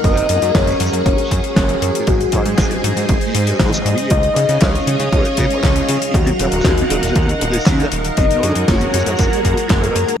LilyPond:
<<
  \new Staff \with { instrumentName = "Soft synth lead" } { \time 4/4 \key ges \lydian \tempo 4 = 118 ees''4 des''4 des''2 | ges'2 r2 | ees''4 des''4 des''2 | ges'2 r2 |
ees''4 des''4 bes'4 bes'4 | }
  \new Staff \with { instrumentName = "String machine" } { \time 4/4 \key ges \lydian <ges' aes' bes'>1 | <aes c'' ees''>1 | <des' aes' f''>1 | <ees' bes' ges''>1 |
<ges' aes'>1 | }
  \new Staff \with { instrumentName = "Analog synth bass" } { \clef bass \time 4/4 \key ges \lydian ges,,16 r16 ges,16 ges,16 ges,,16 r16 ges,16 ges,16 ges,,16 r16 ges,16 r16 ges,,16 r16 ges,16 r16 | aes,,16 r16 aes,16 aes,16 aes,,16 r16 aes,16 aes,16 aes,,16 r16 aes,16 r16 aes,,16 r16 aes,16 r16 | des,16 r16 des16 des16 des,16 r16 des16 des16 des,16 r16 des16 r16 des,16 r16 des16 r16 | ees,16 r16 ees,,16 ees,,16 ees,16 r16 ees,,16 ees,,16 ees,16 r16 ees,,16 r16 ees,16 r16 ees,,16 r16 |
ges,,16 r16 ges,16 ges,16 ges,,16 r16 ges,16 ges,16 ges,,16 r16 ges,16 r16 ges,,16 r16 ges,16 r16 | }
  \new DrumStaff \with { instrumentName = "Drums" } \drummode { \time 4/4 <hh bd>16 hh16 hh16 hh16 <hc hh bd sn>16 hh16 hh16 hh16 <hh bd>16 hh16 <hh bd>16 hh16 <hc hh bd sn>16 hh16 hh16 hh16 | <hh bd>16 hh16 <hh bd>16 hh16 <hc hh bd sn>16 hh16 hh16 hh16 <hh bd>16 hh16 hh16 hh16 <hc hh bd sn>16 hh16 hh16 hh16 | <hh bd>16 hh16 hh16 hh16 <hc hh bd sn>16 hh16 hh16 hh16 <hh bd>16 hh16 <hh bd>16 hh16 <hc hh bd sn>16 hh16 hh16 hh16 | <hh bd>16 hh16 hh16 hh16 <hc hh bd sn>16 hh16 hh16 hh16 <hh bd>16 hh16 hh16 hh16 <hc hh bd sn>16 hh16 hh16 hh16 |
<hh bd>16 hh16 hh16 hh16 <hc hh bd sn>16 hh16 hh16 hh16 <hh bd>16 hh16 <hh bd>16 hh16 <hc hh bd sn>16 hh16 hh16 hh16 | }
>>